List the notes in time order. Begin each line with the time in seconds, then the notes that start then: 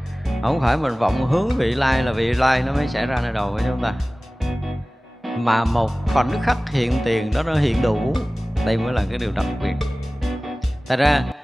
Already playing: F#1
0.06 closed hi-hat
0.25 B1 A3 C#4 F#4, kick, closed hi-hat
0.47 A3 C#4 F#4, closed hi-hat
0.67 kick, closed hi-hat
0.89 closed hi-hat
1.08 A1 A3 C#4 F#4, kick, closed hi-hat
1.29 A3 C#4 F#4
1.50 C#2, kick, cross-stick, closed hi-hat
1.71 closed hi-hat
1.91 F#1 A3 C#4 F#4, kick, closed hi-hat
2.13 closed hi-hat
2.33 kick, closed hi-hat
2.55 B1, closed hi-hat
2.74 A1 B3 D#4 F#4, kick, closed hi-hat
2.95 B3 D#4 F#4
3.17 B1, kick, cross-stick, closed hi-hat
3.39 closed hi-hat
3.57 B1 B3 D#4 F#4, kick, closed hi-hat
3.79 B3 D#4 F#4
4.00 kick, closed hi-hat
4.22 closed hi-hat
4.40 F#1 B3 D#4 F#4, kick, closed hi-hat
4.62 B3 D#4 F#4
5.24 B3 D#4 F#4
5.45 B3 D#4 F#4
5.66 F#1, kick, closed hi-hat
5.88 closed hi-hat
6.06 A3 C#4 F#4, kick, cross-stick, closed hi-hat
6.28 A1 A3 C#4 F#4, closed hi-hat
6.49 kick, cross-stick, closed hi-hat
6.71 closed hi-hat
6.90 A3 C#4 F#4, kick, closed hi-hat
7.11 A3 C#4 F#4
7.32 kick, closed hi-hat
7.54 F#1, closed hi-hat
7.73 A1 A3 C#4 F#4, kick, closed hi-hat
7.95 A3 C#4 F#4
8.15 A1, kick, cross-stick, closed hi-hat
8.36 closed hi-hat
8.56 A3 C#4 F#4, kick, closed hi-hat
8.78 A3 C#4 F#4
8.98 B1, kick, closed hi-hat
9.19 closed hi-hat
9.39 B3 D4 F#4, kick, closed hi-hat
9.60 C#2 B3 D4 F#4
9.81 kick, cross-stick, closed hi-hat
10.03 closed hi-hat
10.22 B3 D4 F#4, kick, closed hi-hat
10.43 B3 D4 F#4
10.63 kick, closed hi-hat
10.86 closed hi-hat
11.04 B1 B3 D4 F#4, kick, closed hi-hat
11.26 B3 D4 F#4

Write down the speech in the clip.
Không phải mình vọng hướng vị lai là vị lai nó mới xảy ra nơi đầu của chúng ta. Mà một khoảnh khắc hiện tiền đó nó hiện đủ, đây mới là cái điều đặc biệt. Tại ra,